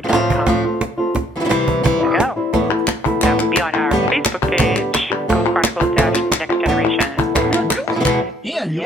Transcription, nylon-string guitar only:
0.04 0.07 F3 medium
0.04 0.07 A3 medium
0.04 0.08 C4 medium
0.04 0.08 F4 medium
0.08 0.12 F3 medium
0.08 0.12 A3 medium
0.08 0.13 C4 medium
0.08 0.13 F4 medium
0.13 0.46 A2 loud
0.13 0.46 F3 loud
0.13 0.46 A3 loud
0.13 0.47 C4 loud
0.13 0.47 F4 loud
0.47 0.64 A2 medium
0.47 0.64 F3 medium
0.47 0.64 A3 medium
0.47 0.64 C4 loud
0.47 0.63 F4 loud
0.64 0.82 A3 soft
0.64 0.82 C4 medium
0.64 0.81 F4 medium
0.82 muted nylon-string guitar stroke medium
0.98 1.16 A3 soft
0.98 1.15 C4 medium
0.98 1.15 F4 medium
1.15 muted nylon-string guitar stroke medium
1.36 1.39 E3 medium
1.36 1.39 G3 medium
1.36 1.40 C4 medium
1.36 1.40 E4 medium
1.40 1.43 E3 medium
1.40 1.44 G3 medium
1.40 1.45 C4 medium
1.40 1.45 E4 medium
1.45 1.48 E3 medium
1.45 1.49 G3 medium
1.45 1.49 C4 medium
1.45 1.49 E4 medium
1.49 1.82 C3 medium
1.49 1.83 E3 loud
1.49 1.83 G3 loud
1.49 1.84 C4 loud
1.49 1.84 E4 loud
1.83 2.01 C3 medium
1.83 2.01 E3 medium
1.83 2.01 G3 medium
1.83 2.00 C4 loud
1.83 1.99 E4 loud
2.01 2.17 G3 soft
2.01 2.17 C4 soft
2.01 2.18 E4 medium
2.17 muted nylon-string guitar stroke medium
2.36 2.54 G3 soft
2.36 2.53 C4 medium
2.36 2.53 E4 medium
2.53 2.70 E2 medium
2.53 2.70 A2 medium
2.53 2.70 E3 medium
2.53 2.70 A3 medium
2.53 2.69 B3 medium
2.53 2.68 E4 medium
2.70 2.87 E3 soft
2.70 2.87 A3 medium
2.70 2.87 B3 medium
2.70 2.87 E4 medium
2.88 muted nylon-string guitar stroke medium
3.06 3.22 E3 medium
3.06 3.22 A3 medium
3.06 3.22 B3 medium
3.06 3.22 E4 medium
3.22 3.39 E2 medium
3.22 3.39 A2 medium
3.22 3.39 E3 medium
3.22 3.40 A3 medium
3.22 3.40 B3 loud
3.22 3.39 E4 loud
3.40 3.56 E3 medium
3.40 3.56 A3 medium
3.40 3.56 B3 soft
3.40 3.57 E4 medium
3.57 muted nylon-string guitar stroke medium
3.74 3.92 E3 medium
3.74 3.91 A3 medium
3.74 3.91 B3 medium
3.74 3.90 E4 medium
3.91 4.08 G2 medium
3.91 4.08 A2 medium
3.91 4.08 D3 medium
3.91 4.08 G3 medium
3.91 4.08 B3 medium
3.91 4.07 G4 loud
4.08 4.25 D3 soft
4.08 4.25 G3 medium
4.08 4.25 G4 medium
4.25 muted nylon-string guitar stroke medium
4.43 4.59 D3 soft
4.43 4.59 G3 medium
4.43 4.60 B3 medium
4.43 4.59 G4 medium
4.60 4.76 G2 medium
4.60 4.77 A2 medium
4.60 4.76 D3 medium
4.60 4.76 G3 loud
4.60 4.75 B3 medium
4.60 4.74 G4 loud
4.75 4.93 D3 soft
4.75 4.93 G3 medium
4.75 4.93 B3 medium
4.75 4.93 G4 medium
4.94 muted nylon-string guitar stroke medium
5.10 5.28 D3 soft
5.10 5.28 G3 medium
5.10 5.28 B3 medium
5.10 5.28 G4 medium
5.28 5.45 A2 medium
5.28 5.46 F3 medium
5.28 5.46 A3 loud
5.28 5.45 C4 medium
5.28 5.44 F4 loud
5.45 5.62 A3 soft
5.45 5.63 C4 medium
5.45 5.62 F4 medium
5.63 muted nylon-string guitar stroke medium
5.81 5.97 A3 medium
5.81 5.97 C4 medium
5.81 5.97 F4 medium
5.97 6.14 A2 medium
5.97 6.14 F3 medium
5.97 6.15 A3 loud
5.97 6.14 C4 medium
5.97 6.13 F4 loud
6.14 6.31 A3 soft
6.14 6.31 C4 medium
6.14 6.31 F4 medium
6.32 muted nylon-string guitar stroke medium
6.49 6.67 A3 soft
6.49 6.67 C4 medium
6.49 6.66 F4 medium
6.67 6.83 E2 medium
6.67 6.84 A2 medium
6.67 6.84 E3 medium
6.67 6.83 A3 medium
6.67 6.83 B3 loud
6.67 6.83 E4 medium
6.84 7.00 E3 soft
6.84 7.00 A3 medium
6.84 7.00 B3 medium
6.84 7.00 E4 medium
7.00 muted nylon-string guitar stroke medium
7.17 7.34 E3 soft
7.17 7.35 A3 medium
7.17 7.35 B3 medium
7.17 7.35 E4 medium
7.35 7.52 E2 medium
7.35 7.52 A2 medium
7.35 7.52 E3 medium
7.35 7.52 A3 loud
7.35 7.51 B3 medium
7.35 7.51 E4 medium
7.52 7.70 E3 soft
7.52 7.70 A3 medium
7.52 7.69 B3 medium
7.52 7.69 E4 medium
7.70 muted nylon-string guitar stroke medium
7.88 7.95 E3 medium
7.88 7.95 A3 soft
7.88 7.95 B3 medium
7.88 7.95 E4 medium
7.95 7.99 B2 medium
7.95 7.99 E3 medium
7.95 7.99 G#3 medium
7.95 7.99 B3 medium
7.95 8.00 E4 medium
8.00 8.03 B2 medium
8.00 8.04 E3 medium
8.00 8.04 G#3 medium
8.00 8.04 B3 medium
8.00 8.04 E4 medium
8.04 8.18 E2 medium
8.04 8.18 B2 medium
8.04 8.19 E3 medium
8.04 8.19 G#3 medium
8.04 8.19 B3 loud
8.04 8.19 E4 medium

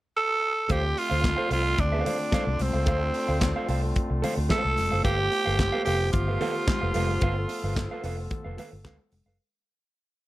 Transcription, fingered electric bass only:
0.70 0.92 D2 medium
1.11 1.34 D2 medium
1.51 1.74 C2 medium
1.79 2.01 D2 loud
2.47 2.58 C2 loud
2.60 2.72 C2 medium
2.74 2.87 C#2 medium
2.87 3.10 D2 loud
3.29 3.51 D2 medium
3.69 3.91 C2 medium
4.10 4.21 C2 medium
4.37 4.48 D2 loud
4.65 4.75 C2 medium
4.78 4.90 F1 medium
4.93 5.03 F#1 loud
5.05 5.27 G1 loud
5.47 5.69 G1 medium
5.87 6.09 F1 loud
6.14 6.36 G1 medium
6.83 6.93 F1 medium
6.95 7.10 F1 medium
7.10 7.20 F#1 medium
7.22 7.45 G1 loud
7.64 7.86 G1 medium
8.04 8.26 F1 medium
8.45 8.56 F1 medium
8.73 8.83 G1 loud
8.85 8.97 D2 medium
9.12 9.24 F1 medium
9.26 9.37 F#1 medium

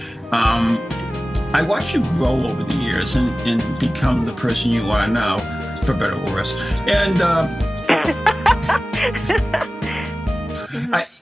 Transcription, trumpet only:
0.23 0.44 D#5 medium
0.44 0.87 C5 loud
0.89 1.12 A#4 loud
1.10 1.78 G#4 loud
1.77 1.99 G4 medium
1.99 2.23 G4 medium
2.22 2.64 G#4 loud
2.65 3.13 G#4 loud
3.11 3.58 C5 loud
3.58 3.79 C5 loud
3.82 4.02 C5 medium
4.02 4.40 A#4 medium
4.72 4.95 D5 loud
4.94 5.38 D#5 loud
5.40 5.85 F5 loud
5.83 6.29 D#5 loud
6.27 6.72 C5 loud
6.70 7.39 A#4 loud
7.38 7.60 G5 loud
7.61 8.02 D#5 loud
8.05 8.52 C5 loud
8.50 8.96 A#4 loud
8.95 9.40 G#4 medium
9.38 9.81 A#4 loud
9.81 10.23 A#4 loud
10.26 10.47 D#5 loud
10.49 10.66 D#5 loud

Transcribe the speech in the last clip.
um, I watched you grow over the years and, and become the person you are now, for better or worse. And uh, I,